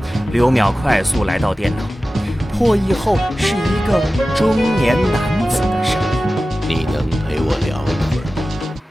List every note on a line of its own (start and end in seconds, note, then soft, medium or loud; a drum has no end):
0.00 0.22 D#3 medium
0.00 0.23 G#3 medium
0.00 0.23 C#4 medium
0.00 0.23 F#4 loud
0.00 snare soft
0.13 0.26 G#2 medium
0.13 closed hi-hat medium
0.13 high conga medium
0.13 shekere medium
0.27 0.49 F#1 medium
0.27 0.46 D#3 medium
0.27 high conga medium
0.39 0.54 D#3 medium
0.39 0.54 G#3 medium
0.39 0.55 C#4 medium
0.39 0.55 F#4 loud
0.39 kick medium
0.39 closed hi-hat soft
0.39 high conga medium
0.39 low conga medium
0.39 shekere soft
0.53 0.63 G#2 medium
0.53 snare soft
0.63 0.87 B1 medium
0.63 1.21 D#3 medium
0.63 1.21 G#3 medium
0.63 1.21 C#4 medium
0.63 1.22 F#4 medium
0.63 closed hi-hat medium
0.63 shekere medium
0.79 high conga medium
0.89 1.08 C#3 medium
0.89 kick medium
0.89 snare medium
0.89 closed hi-hat medium
0.89 high conga medium
0.89 shekere soft
1.03 1.25 G#1 medium
1.13 1.25 B2 medium
1.13 kick medium
1.13 closed hi-hat medium
1.13 high conga medium
1.13 shekere medium
1.28 1.37 C#3 medium
1.28 muted fingered electric bass stroke soft
1.28 snare soft
1.39 1.51 D#2 medium
1.39 1.58 B2 medium
1.39 closed hi-hat medium
1.39 high conga medium
1.39 low conga medium
1.39 shekere soft
1.63 1.86 G#1 loud
1.63 1.86 D#3 medium
1.63 1.75 D#3 medium
1.63 1.86 G#3 medium
1.63 1.86 C#4 medium
1.63 1.87 F#4 medium
1.63 kick medium
1.63 closed hi-hat medium
1.63 shekere medium
1.78 1.87 A#2 medium
1.78 snare soft
1.89 2.08 B2 medium
1.89 closed hi-hat medium
1.89 shekere soft
2.02 2.23 D#3 medium
2.02 2.24 G#3 medium
2.02 2.24 C#4 medium
2.02 2.25 F#4 loud
2.02 kick medium
2.02 snare soft
2.15 2.26 G#2 loud
2.15 closed hi-hat medium
2.15 high conga medium
2.15 shekere medium
2.28 2.50 F#1 medium
2.28 2.46 D#3 medium
2.38 2.53 D#3 medium
2.38 2.54 G#3 medium
2.38 2.54 C#4 medium
2.38 2.54 F#4 medium
2.38 kick medium
2.38 closed hi-hat soft
2.38 high conga medium
2.38 low conga medium
2.38 shekere soft
2.53 2.63 G#2 medium
2.53 closed hi-hat medium
2.64 2.86 B1 medium
2.64 3.20 D#3 medium
2.64 3.20 G#3 medium
2.64 3.21 C#4 medium
2.64 3.21 F#4 medium
2.64 closed hi-hat medium
2.64 shekere medium
2.90 3.09 C#3 medium
2.90 kick medium
2.90 snare medium
2.90 closed hi-hat soft
2.90 high conga medium
2.90 shekere soft
3.02 3.24 G#1 medium
3.02 snare soft
3.14 3.27 F#2 medium
3.14 3.25 B2 medium
3.14 3.28 F#3 medium
3.14 3.27 F#4 medium
3.14 3.38 D#5 medium
3.14 kick medium
3.14 closed hi-hat medium
3.14 high conga medium
3.14 shekere medium
3.28 3.37 C#3 medium
3.28 muted fingered electric bass stroke soft
3.28 snare soft
3.39 3.51 D#2 medium
3.39 3.59 B2 medium
3.39 3.87 G#3 medium
3.39 3.87 G#4 loud
3.39 3.62 G#5 medium
3.39 closed hi-hat medium
3.39 low conga medium
3.39 shekere soft
3.43 3.88 G#2 medium
3.65 3.98 G#1 medium
3.65 3.84 F#3 medium
3.65 kick medium
3.65 crash medium
3.65 high conga soft
3.65 low conga medium
3.65 shekere medium
3.76 4.11 D#3 medium
3.76 4.11 G#3 medium
3.76 4.12 C#4 medium
3.76 4.12 F#4 medium
3.90 4.09 D#3 medium
3.90 4.03 D#3 medium
3.90 4.03 D#4 medium
3.90 4.03 D#5 loud
3.90 kick medium
3.90 snare medium
3.90 closed hi-hat medium
3.90 shekere medium
4.03 4.13 D#2 medium
4.03 kick medium
4.03 snare medium
4.03 closed hi-hat soft
4.03 shekere soft
4.13 4.33 B2 medium
4.13 4.51 C#3 medium
4.13 muted fingered electric bass stroke soft
4.13 kick medium
4.13 closed hi-hat medium
4.13 high conga soft
4.13 shekere medium
4.18 4.57 C#4 medium
4.18 4.52 C#5 loud
4.28 4.52 F#1 medium
4.28 snare soft
4.28 high conga medium
4.38 4.74 D#3 medium
4.38 4.58 D#3 medium
4.38 4.75 G#3 medium
4.38 4.75 C#4 medium
4.38 4.75 F#4 medium
4.38 open hi-hat medium
4.38 high conga loud
4.38 shekere soft
4.52 4.62 G#1 medium
4.52 shekere medium
4.56 5.04 B2 medium
4.56 5.07 B3 medium
4.56 5.04 B4 loud
4.64 4.83 D#3 medium
4.64 muted fingered electric bass stroke soft
4.64 closed hi-hat medium
4.64 high conga soft
4.64 shekere medium
4.77 4.99 G#1 medium
4.77 shekere medium
4.89 5.08 B2 medium
4.89 closed hi-hat medium
4.89 high conga medium
5.01 5.23 G#1 medium
5.01 5.40 G#2 medium
5.01 5.30 D#3 medium
5.01 5.30 G#3 medium
5.01 5.30 C#4 medium
5.01 5.30 F#4 medium
5.01 5.40 G#4 loud
5.01 snare soft
5.01 closed hi-hat medium
5.01 low conga medium
5.01 shekere soft
5.05 5.40 G#3 medium
5.13 5.32 D#3 medium
5.13 closed hi-hat medium
5.13 high conga medium
5.13 shekere medium
5.26 5.48 G#1 loud
5.38 6.85 F#2 medium
5.38 5.57 B2 medium
5.38 6.85 F#4 loud
5.38 closed hi-hat medium
5.38 shekere soft
5.43 6.86 F#3 medium
5.50 5.64 B1 medium
5.50 5.86 D#3 medium
5.50 5.86 G#3 medium
5.50 5.86 C#4 medium
5.50 5.86 F#4 medium
5.50 snare medium
5.50 shekere medium
5.62 5.85 G#2 loud
5.62 5.82 F#3 medium
5.62 kick medium
5.62 closed hi-hat medium
5.62 high conga soft
5.62 low conga medium
5.62 shekere medium
5.87 6.07 D#3 medium
5.87 kick medium
5.87 snare medium
5.87 closed hi-hat medium
5.87 shekere medium
6.00 6.11 G#1 loud
6.00 kick medium
6.00 snare medium
6.00 closed hi-hat medium
6.00 shekere soft
6.12 6.32 B2 medium
6.12 6.41 D#3 medium
6.12 6.42 G#3 medium
6.12 6.42 C#4 medium
6.12 6.42 F#4 loud
6.12 kick medium
6.12 closed hi-hat medium
6.12 high conga soft
6.12 shekere medium
6.24 6.35 G#2 medium
6.24 snare soft
6.24 high conga medium
6.37 6.56 D#3 medium
6.37 closed hi-hat medium
6.37 high conga loud
6.37 shekere soft
6.50 6.72 G#1 medium
6.50 closed hi-hat medium
6.50 shekere medium
6.61 6.98 D#3 medium
6.61 6.81 D#3 medium
6.61 6.98 G#3 medium
6.61 6.98 C#4 medium
6.61 6.99 F#4 loud
6.61 closed hi-hat medium
6.61 high conga soft
6.61 shekere medium
6.74 6.85 F#1 medium
6.74 shekere medium
6.87 7.09 G#1 medium
6.87 7.06 B2 medium
6.87 closed hi-hat medium
6.87 high conga medium
7.00 kick medium
7.00 high conga medium
7.00 low conga medium
7.00 shekere soft
7.11 7.34 G#1 medium
7.11 7.31 D#3 medium
7.11 7.36 F#5 medium
7.11 closed hi-hat medium
7.11 high conga medium
7.11 shekere medium
7.25 7.53 D#3 medium
7.25 7.53 G#3 medium
7.25 7.54 C#4 medium
7.25 7.53 F#4 medium
7.36 7.49 G#1 medium
7.36 7.56 B2 medium
7.36 7.60 E5 medium
7.36 closed hi-hat medium
7.36 shekere soft
7.50 kick medium
7.50 snare medium
7.50 closed hi-hat medium
7.50 shekere medium
7.61 7.95 G#1 medium
7.61 7.81 F#3 medium
7.61 kick loud
7.61 snare soft
7.61 closed hi-hat medium
7.61 high conga soft
7.61 low conga medium
7.61 shekere medium
7.74 8.09 D#3 medium
7.74 8.10 G#3 medium
7.74 8.10 C#4 medium
7.74 8.10 D#4 loud
7.86 8.06 D#3 medium
7.86 kick medium
7.86 snare medium
7.86 closed hi-hat soft
7.86 shekere medium
8.00 8.10 D#2 medium
8.00 kick medium
8.00 snare medium
8.00 closed hi-hat soft
8.00 shekere soft
8.12 8.31 B2 medium
8.12 muted fingered electric bass stroke soft
8.12 kick medium
8.12 closed hi-hat medium
8.12 high conga soft
8.12 shekere medium
8.24 8.49 F#1 medium
8.24 snare soft
8.24 high conga medium
8.35 8.72 D#3 loud
8.35 8.55 D#3 medium
8.35 8.72 G#3 medium
8.35 8.72 C#4 medium
8.35 8.73 F#4 loud
8.35 snare soft
8.35 open hi-hat medium
8.35 high conga loud
8.35 shekere soft
8.49 8.60 G#1 medium
8.49 shekere medium
8.60 8.80 D#3 medium
8.60 muted fingered electric bass stroke soft
8.60 closed hi-hat medium
8.60 high conga soft
8.60 shekere medium
8.75 8.80 G#1 medium
8.75 shekere medium